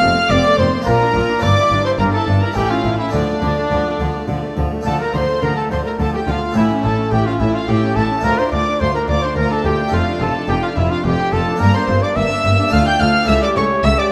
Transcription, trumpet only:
0.00 0.33 F5 loud
0.31 0.58 D5 loud
0.59 0.71 C5 medium
0.86 1.45 A#4 loud
1.43 1.84 D5 loud
1.85 1.91 C5 medium
1.99 2.12 A#4 medium
2.13 2.26 A4 medium
2.42 2.57 A#4 medium
2.56 2.72 G4 medium
2.71 2.98 F4 medium
2.99 3.15 E4 medium
3.13 4.57 D4 medium
4.85 5.01 A4 medium
5.00 5.13 A#4 medium
5.14 5.42 C5 medium
5.42 5.56 A#4 medium
5.56 5.71 A4 medium
5.71 5.85 C5 medium
5.85 6.01 A#4 medium
5.99 6.13 A4 medium
6.13 6.20 G4 medium
6.27 6.55 F4 medium
6.56 6.69 E4 medium
6.84 7.13 A4 medium
7.12 7.27 G4 medium
7.26 7.41 F4 medium
7.40 7.53 E4 medium
7.54 7.60 F4 medium
7.68 7.98 G4 medium
7.96 8.25 A4 medium
8.24 8.40 A#4 loud
8.38 8.51 C5 medium
8.52 8.81 D5 medium
8.80 8.93 C5 medium
8.94 9.08 A#4 medium
9.08 9.24 D5 medium
9.22 9.36 C5 medium
9.36 9.50 A#4 medium
9.50 9.64 A4 medium
9.64 9.77 G4 medium
9.93 10.05 F4 medium
10.21 10.33 A4 medium
10.48 10.55 G4 medium
10.62 10.69 F4 medium
10.77 10.91 E4 medium
10.90 11.06 F4 medium
11.04 11.34 G4 medium
11.32 11.61 A4 medium
11.60 11.74 A#4 medium
11.74 12.04 C5 medium
12.03 12.17 D5 medium
12.16 12.52 E5 loud
12.72 12.85 F5 medium
12.86 13.02 G5 medium
13.00 13.30 F5 loud
13.28 13.42 E5 loud
13.43 13.58 D5 medium
13.56 13.86 C#5 loud
13.85 14.00 E5 loud
13.99 14.12 D5 medium

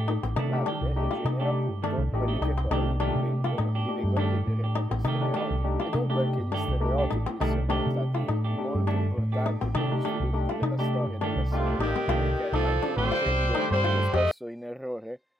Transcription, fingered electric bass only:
0.00 0.16 A2 medium
0.23 0.35 A1 medium
0.37 0.62 C3 medium
0.81 1.06 C2 medium
1.25 1.69 C3 medium
1.69 1.94 G2 medium
1.98 2.10 C2 medium
2.12 2.39 A1 medium
2.41 2.68 C2 medium
2.71 3.09 C2 medium
3.15 3.52 C3 medium
3.59 3.84 A2 medium
4.04 4.41 G2 medium
4.47 4.85 A2 loud
4.91 5.03 A1 medium
5.04 5.30 C3 medium
5.50 5.76 C2 medium
5.94 6.39 C3 medium
6.39 6.64 G2 medium
6.68 7.05 C2 medium
7.12 7.25 A1 medium
7.41 7.79 C2 medium
7.86 8.22 C3 medium
8.29 8.54 A2 medium
8.75 9.11 G2 medium
9.18 9.55 A2 medium
9.62 9.73 A1 medium
9.75 10.00 C3 medium
10.20 10.45 C2 medium
10.62 11.07 C3 medium
11.07 11.32 G2 medium
11.36 11.72 C2 medium
11.79 11.92 A1 medium
12.08 12.33 C2 medium
12.52 12.77 C2 loud
12.96 13.09 A1 medium
13.26 13.50 C2 loud
13.71 14.07 G2 medium
14.13 14.26 F2 medium

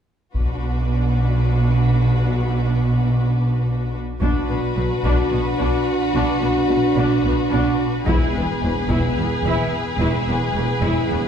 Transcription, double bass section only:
0.35 3.98 B1 soft
4.21 4.29 B1 soft
4.50 4.58 B1 soft
4.77 4.85 B1 soft
5.05 5.13 B1 medium
5.32 5.40 B1 soft
5.59 5.67 B1 soft
6.13 6.21 B1 soft
6.41 6.49 B1 soft
6.69 6.77 B1 soft
6.95 7.03 B1 soft
7.24 7.32 B1 soft
7.52 7.60 B1 soft
8.07 8.15 E1 medium
8.33 8.41 E1 soft
8.62 8.70 E1 soft
8.89 8.97 E1 medium
9.17 9.25 E1 soft
9.44 9.52 E1 medium
9.99 10.07 E1 medium
10.27 10.35 E1 soft
10.54 10.62 E1 soft
10.81 10.89 E1 medium
11.08 11.16 E1 soft

